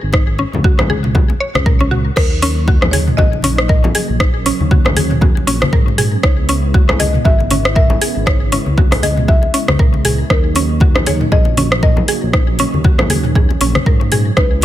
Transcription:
0.03 G#1
0.13 D#4, kick, cross-stick, muted conga
0.39 C#4, muted conga
0.53 C#2, high conga, low conga
0.64 F#4, kick, muted conga, high conga
0.79 cross-stick, low conga
0.90 G#4, high conga
1.04 mid tom, muted conga
1.15 F#4, kick, low conga
1.30 muted conga
1.40 C#5
1.55 C#2, cross-stick, muted conga, high conga
1.66 A#4, kick, mid tom
1.80 C#4, muted conga
1.91 F#4, mid tom
2.16 D#2 C#3 F#3 A#3 D#4 A#4, kick, cross-stick, crash, muted conga
2.42 C#4, open hi-hat, muted conga
2.68 F#4, kick, muted conga, high conga
2.82 cross-stick, low conga
2.91 G#4 C#5, open hi-hat, high conga
3.08 mid tom, muted conga
3.17 A#1 F#4 D#5, kick, low conga
3.33 muted conga
3.42 C#4, open hi-hat, high conga
3.58 cross-stick, muted conga
3.68 A#4 D#5, kick, mid tom
3.84 muted conga, low conga
3.95 G#4, open hi-hat
4.09 A#1
4.20 C#4 D#4, kick, cross-stick, muted conga
4.46 C#4, open hi-hat, muted conga
4.60 D#2, high conga
4.71 F#4, kick, muted conga, high conga
4.85 cross-stick, low conga
4.97 G#4, open hi-hat, high conga
5.11 mid tom, muted conga
5.21 F#4, kick, low conga
5.37 muted conga
5.47 A#1 C#4, open hi-hat
5.62 cross-stick, muted conga, high conga
5.73 G#2 A#4, kick, mid tom
5.88 muted conga
5.98 G#4, mid tom, open hi-hat
6.23 C#2 C#3 G#3 B3 D#4 E4 C#5, kick, cross-stick, muted conga
6.49 C#4, open hi-hat, muted conga
6.74 F#4, kick, muted conga, high conga
6.89 cross-stick, low conga
6.99 G#4 D#5, open hi-hat, high conga
7.14 mid tom, muted conga
7.25 G#1 F#4 E5, kick, low conga
7.40 muted conga
7.51 C#4, open hi-hat, high conga
7.65 cross-stick, muted conga
7.76 A#4 E5, kick, mid tom
7.90 muted conga, low conga
8.01 G#4, open hi-hat
8.16 G#1
8.26 D#4 C#5, kick, cross-stick, muted conga
8.52 C#4, open hi-hat, muted conga
8.66 C#2, high conga
8.78 F#4, kick, muted conga, high conga
8.92 cross-stick, open hi-hat, low conga
9.03 G#4 D#5, open hi-hat, high conga
9.17 mid tom, muted conga
9.28 F#4 E5, kick, low conga
9.43 muted conga
9.54 C#4, open hi-hat
9.68 C#2, cross-stick, muted conga, high conga
9.79 A#4, kick, mid tom
9.94 muted conga
10.05 G#4, mid tom, open hi-hat
10.30 D#2 C#3 F#3 A#3 D#4 A#4, kick, cross-stick, muted conga
10.55 C#4, open hi-hat, muted conga
10.80 F#4, kick, muted conga, high conga
10.95 cross-stick, low conga
11.06 G#4 C#5, open hi-hat, high conga
11.21 mid tom, muted conga
11.32 A#1 G#4 D#5, kick, low conga
11.45 muted conga
11.57 C#4, open hi-hat, high conga
11.72 cross-stick, muted conga
11.83 A#4 D#5, kick, mid tom
11.97 muted conga, low conga
12.08 G#4, open hi-hat
12.23 A#1
12.33 C#4 D#4, kick, cross-stick, muted conga
12.59 C#4, open hi-hat, muted conga
12.74 D#2, high conga
12.84 F#4, kick, muted conga, high conga
12.99 cross-stick, low conga
13.10 G#4, open hi-hat, high conga
13.24 mid tom, muted conga
13.35 G#4, kick, low conga
13.51 muted conga
13.61 A#1 C#4, open hi-hat
13.75 cross-stick, muted conga, high conga
13.86 G#2 A#4, kick, mid tom
14.01 muted conga
14.12 G#4, mid tom, open hi-hat
14.37 C#2 G#3 B3 D#4 E4 B4, kick, cross-stick, muted conga
14.61 muted conga

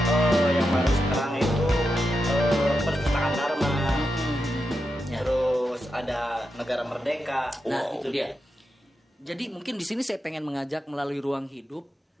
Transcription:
Already playing: A#1 A#2 F3 A#3 A#5
0.04 F4 A#4 F5, closed hi-hat
0.32 F2 F3 C4 F4 C5, snare, closed hi-hat
0.57 C4 D4 F4 C5, snare
0.62 C4 E4
0.66 F4 G4
0.71 A4 B4, floor tom
0.78 C5 D5
0.83 G2 D3 G3 E5 F5, closed hi-hat
0.87 G1 G2 D3 G3 A#3 D4 G4 A#4 D5, kick
1.13 G3 A#3 G4 A#4, muted overdriven electric guitar stroke, muted distorted electric guitar stroke, muted picked electric bass stroke, closed hi-hat
1.40 G1 G2 D3 G3 A#3 G4 A#4, snare, closed hi-hat
1.68 A#1 A#2 F3 A#3 F4 A#4 F5, kick, closed hi-hat
1.73 A#5
1.86 G5
1.96 A#3 F4 A#4 F5 C6, closed hi-hat
2.13 A#5
2.24 F4 A#4 F5 A#5, closed hi-hat
2.40 G5
2.51 D2 D3 G3 A3 A#3 D4 G4 A#4 D5 C6, snare, closed hi-hat
2.67 A#5
2.78 G1 G2 D3 G4 A#4 D5 A#5, closed hi-hat
2.95 G5
3.06 G1 G2 D3 G3 D4 G4 A#4 D5 C6, kick, closed hi-hat
3.22 A#5
3.34 G4 A#4 D5 A#5, muted picked electric bass stroke, muted distorted electric guitar stroke, muted overdriven electric guitar stroke, closed hi-hat
3.48 G5
3.61 G1 G2 D3 G3 D4 G4 A#4 D5 C6, snare, closed hi-hat
3.77 A#5
3.88 A#1 A#2 F3 A#3 F4 A#4 F5 A#5, kick, closed hi-hat
4.16 A#3 F4 A#4 F5, closed hi-hat
4.43 F4 A#4 F5, closed hi-hat
4.71 D2 D3 G3 A3 A#3 D4 G4 A#4 D5, snare, closed hi-hat
4.99 G1 G2 D3 G4 A#4, closed hi-hat
5.26 G1 G2 D3 G3 D4 G4 A#4 D5, kick, closed hi-hat
5.54 G4 A#4 D5, muted distorted electric guitar stroke, muted overdriven electric guitar stroke, closed hi-hat
5.81 G1 G2 D3 G3 D4 G4 A#4 D5, snare, closed hi-hat
5.96 snare
6.08 A#1 A#2 F3 A#3 F4 A#4 A#5, kick, closed hi-hat
6.25 G5
6.36 A#3 F4 A#4 F5 C6, closed hi-hat
6.52 A#5
6.62 F4 A#4 F5 A#5, closed hi-hat
6.80 G5
6.91 D2 D3 G3 A3 A#3 D4 G4 A#4 D5 C6, snare, closed hi-hat
7.06 A#5
7.18 G1 G2 D3 G4 A#4 D5 A#5, closed hi-hat
7.32 G5
7.46 G1 G2 D3 G3 D4 G4 A#4 D5 C6, kick, closed hi-hat
7.61 A#5
7.73 G4 A#4 D5, muted overdriven electric guitar stroke, muted distorted electric guitar stroke, closed hi-hat
7.77 A#5
7.90 G5
8.00 G1 G2 D3 G3 D4 G4 A#4 D5, snare, closed hi-hat
8.05 C6
8.14 A#5, snare
8.27 A#1 A#2 F3 A#3 F4 A#4 F5 A#5, kick, closed hi-hat
8.55 A#3 F4 A#4 F5, snare
8.70 snare
8.83 F4 A#4 F5
8.97 snare
9.09 F2 F3 C4 F4 C5, snare
9.37 C4 F4 C5, snare
9.52 snare

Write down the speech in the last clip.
Eh, yang baru sekarang itu eh, perpustakaan Dharma. Ya. terus ada negara merdeka. Nah, itu dia. Jadi mungkin di sini saya pengen mengajak melalui ruang hidup.